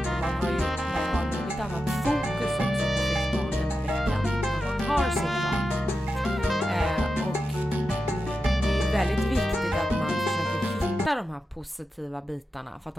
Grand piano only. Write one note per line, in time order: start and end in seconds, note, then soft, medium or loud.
0.05 0.35 D#3 medium
0.05 0.35 D#4 medium
0.05 0.35 D#5 medium
0.42 0.56 G3 medium
0.42 0.56 G4 medium
0.42 0.57 C5 medium
0.59 0.89 D#3 medium
0.59 0.90 D#4 medium
0.59 0.90 D#5 medium
0.96 1.26 D#3 medium
0.96 1.26 D#4 medium
0.96 1.26 D#5 medium
1.33 1.62 D3 medium
1.33 1.63 D4 medium
1.33 1.63 D5 medium
1.69 1.84 F#3 medium
1.69 1.84 F#4 medium
1.69 1.84 A4 medium
1.87 2.02 F#3 medium
1.87 2.02 F#4 medium
1.87 2.02 A4 medium
2.04 2.20 D3 loud
2.04 2.20 D4 loud
2.04 2.20 D5 medium
2.23 2.38 F#3 medium
2.23 2.38 F#4 medium
2.23 2.38 A4 medium
2.42 2.72 D3 medium
2.42 2.72 D4 medium
2.42 2.72 D5 medium
2.79 2.94 D#3 medium
2.79 2.94 D#4 medium
2.79 2.94 D#5 medium
2.98 3.27 D#3 medium
2.98 3.27 D#4 medium
2.98 3.27 C5 medium
3.33 3.48 G3 medium
3.33 3.48 G4 medium
3.33 3.48 C5 medium
3.52 3.82 D#3 medium
3.52 3.82 D#4 medium
3.52 3.82 D#5 medium
3.88 4.18 D#3 medium
3.88 4.18 D#4 medium
3.88 4.18 D#5 medium
4.24 4.54 F3 medium
4.24 4.54 F4 medium
4.24 4.54 F5 medium
4.61 4.76 A#3 medium
4.61 4.76 A#4 medium
4.61 4.76 D5 medium
4.78 4.94 A#3 medium
4.78 4.94 A#4 medium
4.78 4.94 D5 medium
4.97 5.12 F3 medium
4.97 5.12 F4 loud
4.97 5.13 F5 medium
5.16 5.31 A#3 medium
5.16 5.31 A#4 medium
5.16 5.31 D5 medium
5.34 5.64 F3 medium
5.34 5.64 F4 medium
5.34 5.64 F5 medium
5.70 5.85 D#3 medium
5.70 5.85 D#4 medium
5.70 5.85 D#5 medium
5.88 6.18 D#3 medium
5.88 6.19 D#4 medium
5.88 6.19 D#5 medium
6.25 6.40 G3 medium
6.25 6.40 G4 medium
6.25 6.40 C5 medium
6.43 6.73 D#3 loud
6.43 6.73 D#4 medium
6.43 6.73 D#5 loud
6.80 7.10 D#3 medium
6.80 7.10 D#4 medium
6.80 7.10 D#5 medium
7.17 7.46 D3 medium
7.17 7.47 D4 medium
7.17 7.47 D5 medium
7.53 7.68 F#3 medium
7.53 7.68 F#4 medium
7.53 7.68 A4 medium
7.71 7.86 F#3 medium
7.71 7.86 F#4 medium
7.71 7.87 A4 medium
7.89 8.04 D3 loud
7.89 8.04 D4 medium
7.89 8.05 D5 medium
8.08 8.23 F#3 medium
8.08 8.23 F#4 medium
8.08 8.23 A4 medium
8.26 8.56 D3 medium
8.26 8.56 D4 medium
8.26 8.56 D5 medium
8.63 8.78 D#3 medium
8.63 8.78 D#4 medium
8.63 8.78 D#5 medium
8.81 9.11 D#3 medium
8.81 9.11 D#4 medium
8.81 9.11 D#5 medium
9.17 9.32 G3 medium
9.17 9.33 G4 medium
9.17 9.33 C5 medium
9.36 9.65 D#3 medium
9.36 9.66 D#4 medium
9.36 9.66 D#5 loud
9.72 10.02 D#3 medium
9.72 10.02 D#4 medium
9.72 10.02 D#5 medium
10.08 10.38 F3 medium
10.08 10.38 F4 medium
10.08 10.39 F5 medium
10.45 10.60 A#3 medium
10.45 10.60 A#4 medium
10.45 10.60 D5 medium
10.63 10.78 A#3 medium
10.63 10.78 A#4 medium
10.63 10.78 D5 medium
10.81 10.96 F3 medium
10.81 10.96 F4 medium
10.81 10.97 F5 medium
10.99 11.06 A#3 medium
10.99 11.06 A#4 medium
10.99 11.06 D5 medium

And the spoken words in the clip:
Och man har ju, man har nog ett annat fokus också på sitt barn den här veckan när man har sitt barn. Mm. Eh, och det är ju väldigt viktigt att man försöker hitta de här positiva bitarna för att